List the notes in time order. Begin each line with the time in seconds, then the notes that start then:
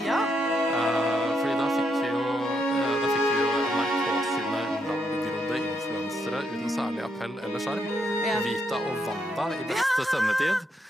0.04 C#4 E4 E5
0.42 B4
1.23 C#4
1.59 B4
2.41 C#4 A#4 C#5
2.84 G#4 G#5
3.64 F#4 F#5
4.44 E4 E5
4.86 D#3 D#4 B4 D#5
6.09 G3 A#4
6.52 A#3
6.96 G3
7.42 G#3 D#4 B4 D#5
7.88 A#4 B4 A#5
8.32 B4
8.72 E3 G#4 D#5 G#5
9.11 F#4 D#5 F#5
9.31 E4 E5
9.50 D#4 D#5
9.70 F#4 F#5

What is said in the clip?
Ja. ja. Eh, fordi da fikk vi jo, uh, da fikk vi jo NRK sine labgrodde influensere uten særlig appell eller sjarm. Ja. Vita og Wanda i beste sendetid.